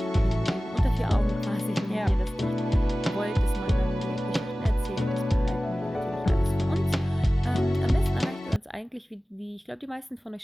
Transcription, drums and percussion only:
0.00 closed hi-hat soft
0.14 kick medium
0.14 snare soft
0.14 closed hi-hat medium
0.31 closed hi-hat medium
0.46 snare loud
0.46 closed hi-hat loud
0.77 kick loud
0.77 closed hi-hat medium
0.97 closed hi-hat medium
1.11 kick loud
1.11 closed hi-hat loud
1.29 closed hi-hat soft
1.43 closed hi-hat medium
1.59 closed hi-hat soft
1.76 snare loud
1.76 closed hi-hat medium
2.07 kick medium
2.07 closed hi-hat medium
2.27 closed hi-hat medium
2.39 closed hi-hat medium
2.58 closed hi-hat soft
2.72 kick medium
2.72 closed hi-hat medium
2.89 closed hi-hat medium
3.04 snare loud
3.04 closed hi-hat loud
3.35 kick loud
3.35 closed hi-hat medium
3.55 closed hi-hat medium
3.69 kick loud
3.69 closed hi-hat loud
4.01 closed hi-hat medium
4.18 closed hi-hat medium
4.34 snare loud
4.34 snare medium
4.34 closed hi-hat loud
4.65 kick medium
4.65 closed hi-hat medium
4.85 closed hi-hat medium
4.97 closed hi-hat medium
5.16 closed hi-hat soft
5.31 kick medium
5.31 closed hi-hat medium
5.48 closed hi-hat medium
6.28 kick loud
6.28 closed hi-hat loud
6.46 closed hi-hat soft
6.60 closed hi-hat medium
6.76 closed hi-hat medium
6.93 snare loud
6.93 snare medium
6.93 closed hi-hat loud
7.24 kick medium
7.24 closed hi-hat medium
7.43 closed hi-hat medium
7.56 closed hi-hat medium
7.75 closed hi-hat soft
7.89 kick medium
7.89 closed hi-hat medium
8.06 closed hi-hat medium
8.20 snare loud
8.20 closed hi-hat loud
8.52 kick loud
8.52 closed hi-hat medium

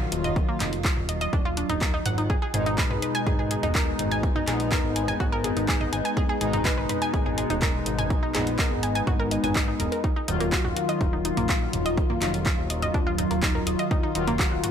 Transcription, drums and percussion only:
0.12 closed hi-hat loud
0.24 closed hi-hat soft
0.24 mid tom medium
0.36 kick loud
0.36 closed hi-hat soft
0.60 clap medium
0.60 closed hi-hat loud
0.60 mid tom medium
0.73 closed hi-hat soft
0.85 kick loud
0.85 clap loud
0.85 closed hi-hat soft
0.97 mid tom medium
1.09 closed hi-hat loud
1.21 closed hi-hat soft
1.33 kick loud
1.33 closed hi-hat soft
1.33 mid tom medium
1.57 closed hi-hat loud
1.70 closed hi-hat soft
1.70 mid tom medium
1.81 kick loud
1.81 clap loud
1.81 closed hi-hat soft
2.06 closed hi-hat loud
2.06 mid tom medium
2.18 closed hi-hat soft
2.30 kick loud
2.30 closed hi-hat soft
2.54 closed hi-hat loud
2.54 mid tom medium
2.66 closed hi-hat soft
2.78 kick loud
2.78 clap loud
2.78 closed hi-hat soft
2.91 mid tom medium
3.02 closed hi-hat loud
3.15 closed hi-hat soft
3.27 kick loud
3.27 closed hi-hat soft
3.27 mid tom medium
3.51 closed hi-hat loud
3.63 closed hi-hat soft
3.63 mid tom loud
3.75 kick loud
3.75 clap loud
3.75 closed hi-hat soft
3.99 closed hi-hat loud
3.99 mid tom medium
4.12 closed hi-hat soft
4.23 kick loud
4.23 closed hi-hat soft
4.36 mid tom medium
4.48 clap medium
4.48 closed hi-hat loud
4.60 closed hi-hat soft
4.72 kick loud
4.72 clap loud
4.72 closed hi-hat soft
4.72 mid tom loud
4.96 closed hi-hat loud
5.08 closed hi-hat soft
5.08 mid tom medium
5.20 kick loud
5.20 closed hi-hat soft
5.44 closed hi-hat loud
5.44 mid tom medium
5.57 closed hi-hat soft
5.68 kick loud
5.68 clap loud
5.68 closed hi-hat soft
5.81 mid tom loud
5.93 closed hi-hat loud
6.05 closed hi-hat soft
6.17 kick loud
6.17 closed hi-hat soft
6.17 mid tom medium
6.41 closed hi-hat loud
6.53 closed hi-hat soft
6.53 mid tom loud
6.65 kick loud
6.65 clap loud
6.65 closed hi-hat soft
6.89 closed hi-hat loud
6.89 mid tom loud
7.02 closed hi-hat soft
7.14 kick loud
7.14 closed hi-hat soft
7.26 mid tom medium
7.38 closed hi-hat medium
7.50 closed hi-hat soft
7.62 kick loud
7.62 clap loud
7.62 closed hi-hat soft
7.62 mid tom loud
7.86 closed hi-hat medium
7.99 closed hi-hat soft
7.99 mid tom medium
8.10 kick loud
8.10 closed hi-hat soft
8.35 clap medium
8.35 closed hi-hat loud
8.35 mid tom loud
8.47 closed hi-hat soft
8.59 kick loud
8.59 clap loud
8.59 closed hi-hat soft
8.71 mid tom medium
8.83 closed hi-hat loud
8.95 closed hi-hat soft
9.07 kick loud
9.07 closed hi-hat soft
9.07 mid tom medium
9.31 closed hi-hat loud
9.44 closed hi-hat medium
9.44 mid tom loud
9.56 kick loud
9.56 clap loud
9.56 closed hi-hat soft
9.80 closed hi-hat loud
9.80 mid tom loud
9.92 closed hi-hat soft
10.04 kick loud
10.04 closed hi-hat soft
10.28 closed hi-hat loud
10.28 mid tom medium
10.41 closed hi-hat soft
10.52 kick loud
10.52 clap loud
10.52 closed hi-hat soft
10.65 mid tom medium
10.77 closed hi-hat loud
10.89 closed hi-hat soft
11.01 kick loud
11.01 closed hi-hat soft
11.01 mid tom medium
11.25 closed hi-hat loud
11.37 closed hi-hat soft
11.37 mid tom loud
11.49 kick loud
11.49 clap loud
11.49 closed hi-hat soft
11.73 closed hi-hat loud
11.73 mid tom medium
11.86 closed hi-hat soft
11.98 kick loud
11.98 closed hi-hat soft
12.10 mid tom medium
12.22 clap medium
12.22 closed hi-hat loud
12.34 closed hi-hat soft
12.46 kick loud
12.46 clap loud
12.46 closed hi-hat soft
12.46 mid tom medium
12.70 closed hi-hat loud
12.82 closed hi-hat soft
12.82 mid tom medium
12.94 kick loud
12.94 closed hi-hat soft
13.18 closed hi-hat loud
13.18 mid tom medium
13.31 closed hi-hat soft
13.43 kick loud
13.43 clap loud
13.43 closed hi-hat soft
13.55 mid tom medium
13.67 closed hi-hat loud
13.79 closed hi-hat soft
13.91 kick loud
13.91 closed hi-hat soft
13.91 mid tom medium
14.15 closed hi-hat loud
14.28 closed hi-hat soft
14.28 mid tom medium
14.39 kick loud
14.39 clap loud
14.39 closed hi-hat soft
14.64 closed hi-hat loud
14.64 mid tom medium

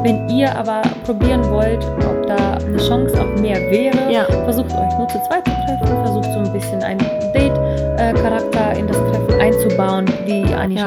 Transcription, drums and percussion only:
0.07 shaker medium
0.29 shaker soft
0.46 closed hi-hat medium
0.46 shaker soft
0.65 shaker soft
0.84 finger snap medium
0.84 snare loud
0.84 shaker medium
1.05 shaker soft
1.22 kick medium
1.22 closed hi-hat medium
1.22 shaker soft
1.43 shaker soft
1.62 shaker medium
1.82 shaker soft
2.01 kick medium
2.01 closed hi-hat medium
2.01 shaker soft
2.37 finger snap medium
2.37 snare loud
2.37 shaker medium
2.60 shaker soft
2.78 closed hi-hat medium
2.78 shaker soft
3.14 kick loud
3.14 shaker medium
3.37 shaker soft
3.55 closed hi-hat medium
3.55 shaker soft
3.73 shaker soft
3.92 finger snap medium
3.92 snare loud
3.92 shaker medium
4.13 shaker soft
4.29 kick loud
4.29 closed hi-hat medium
4.29 shaker soft
4.69 shaker medium
4.90 shaker soft
5.09 closed hi-hat medium
5.09 shaker soft
5.31 shaker soft
5.45 finger snap medium
5.45 snare loud
5.45 shaker medium
5.67 shaker soft
5.83 kick medium
5.83 closed hi-hat medium
5.83 shaker soft
6.06 shaker soft
6.23 shaker medium
6.45 shaker soft
6.62 closed hi-hat medium
6.62 shaker soft
6.81 shaker soft
6.99 finger snap medium
6.99 snare loud
6.99 shaker medium
7.21 shaker soft
7.37 kick medium
7.37 closed hi-hat medium
7.37 shaker soft
7.77 shaker medium
7.98 shaker soft
8.16 kick medium
8.16 closed hi-hat medium
8.16 shaker soft
8.39 shaker soft
8.52 finger snap medium
8.52 snare loud
8.52 shaker medium
8.74 shaker soft
8.93 closed hi-hat medium
8.93 shaker soft
9.13 shaker soft
9.29 kick loud
9.29 shaker medium
9.52 shaker soft
9.70 closed hi-hat medium
9.70 shaker soft
9.88 shaker soft
10.07 finger snap medium
10.07 snare loud
10.07 shaker medium
10.28 shaker soft
10.45 kick loud
10.45 closed hi-hat medium
10.45 shaker soft

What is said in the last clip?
Wenn ihr aber probieren wollt, ob da eine Chance auf mehr wäre, Ja. versucht euch nur zu zweit zu treffen, versucht so ein bisschen einen Date-Charakter in das Treffen einzubauen, wie Anni Ja.